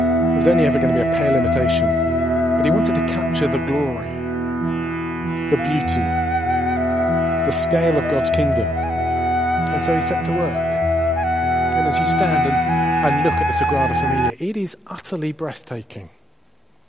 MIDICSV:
0, 0, Header, 1, 4, 480
1, 0, Start_track
1, 0, Key_signature, 4, "major"
1, 0, Tempo, 500000
1, 13729, End_track
2, 0, Start_track
2, 0, Title_t, "Native American-style wooden flute"
2, 0, Program_c, 0, 77
2, 0, Note_on_c, 0, 76, 77
2, 3388, Note_off_c, 0, 76, 0
2, 5364, Note_on_c, 0, 78, 69
2, 6499, Note_on_c, 0, 76, 78
2, 6513, Note_off_c, 0, 78, 0
2, 7699, Note_off_c, 0, 76, 0
2, 7712, Note_on_c, 0, 76, 67
2, 8362, Note_off_c, 0, 76, 0
2, 8405, Note_on_c, 0, 78, 69
2, 8480, Note_on_c, 0, 80, 60
2, 8495, Note_off_c, 0, 78, 0
2, 8543, Note_on_c, 0, 78, 82
2, 8557, Note_off_c, 0, 80, 0
2, 9882, Note_off_c, 0, 78, 0
2, 10119, Note_on_c, 0, 76, 71
2, 10673, Note_off_c, 0, 76, 0
2, 10713, Note_on_c, 0, 80, 54
2, 10786, Note_on_c, 0, 78, 95
2, 10800, Note_off_c, 0, 80, 0
2, 12180, Note_on_c, 0, 80, 89
2, 12195, Note_off_c, 0, 78, 0
2, 13729, Note_off_c, 0, 80, 0
2, 13729, End_track
3, 0, Start_track
3, 0, Title_t, "Singing bowl"
3, 0, Program_c, 1, 14
3, 0, Note_on_c, 1, 59, 49
3, 0, Note_on_c, 1, 64, 41
3, 4350, Note_off_c, 1, 59, 0
3, 4373, Note_off_c, 1, 64, 0
3, 13729, End_track
4, 0, Start_track
4, 0, Title_t, "Tanpura"
4, 0, Program_c, 2, 104
4, 0, Note_on_c, 2, 40, 54
4, 0, Note_on_c, 2, 47, 46
4, 0, Note_on_c, 2, 52, 54
4, 188, Note_off_c, 2, 52, 0
4, 188, Note_on_c, 2, 52, 48
4, 778, Note_off_c, 2, 52, 0
4, 778, Note_on_c, 2, 52, 54
4, 1356, Note_off_c, 2, 40, 0
4, 1360, Note_on_c, 2, 40, 49
4, 1969, Note_off_c, 2, 47, 0
4, 1973, Note_on_c, 2, 47, 53
4, 2575, Note_off_c, 2, 52, 0
4, 2575, Note_on_c, 2, 52, 50
4, 3158, Note_off_c, 2, 52, 0
4, 3158, Note_on_c, 2, 52, 52
4, 3822, Note_off_c, 2, 47, 0
4, 3826, Note_on_c, 2, 47, 48
4, 4419, Note_off_c, 2, 52, 0
4, 4419, Note_on_c, 2, 52, 46
4, 5024, Note_off_c, 2, 52, 0
4, 5024, Note_on_c, 2, 52, 54
4, 5600, Note_off_c, 2, 40, 0
4, 5604, Note_on_c, 2, 40, 50
4, 6179, Note_off_c, 2, 47, 0
4, 6183, Note_on_c, 2, 47, 49
4, 6795, Note_off_c, 2, 52, 0
4, 6795, Note_on_c, 2, 52, 50
4, 7389, Note_off_c, 2, 52, 0
4, 7389, Note_on_c, 2, 52, 46
4, 7972, Note_off_c, 2, 40, 0
4, 7975, Note_on_c, 2, 40, 49
4, 8587, Note_off_c, 2, 47, 0
4, 8590, Note_on_c, 2, 47, 50
4, 9181, Note_off_c, 2, 52, 0
4, 9181, Note_on_c, 2, 52, 48
4, 9785, Note_off_c, 2, 52, 0
4, 9785, Note_on_c, 2, 52, 50
4, 10370, Note_off_c, 2, 40, 0
4, 10374, Note_on_c, 2, 40, 50
4, 10959, Note_off_c, 2, 47, 0
4, 10963, Note_on_c, 2, 47, 49
4, 11571, Note_off_c, 2, 52, 0
4, 11571, Note_on_c, 2, 52, 51
4, 12157, Note_off_c, 2, 52, 0
4, 12157, Note_on_c, 2, 52, 57
4, 12754, Note_off_c, 2, 40, 0
4, 12758, Note_on_c, 2, 40, 47
4, 13363, Note_off_c, 2, 47, 0
4, 13367, Note_on_c, 2, 47, 49
4, 13729, Note_off_c, 2, 40, 0
4, 13729, Note_off_c, 2, 47, 0
4, 13729, Note_off_c, 2, 52, 0
4, 13729, End_track
0, 0, End_of_file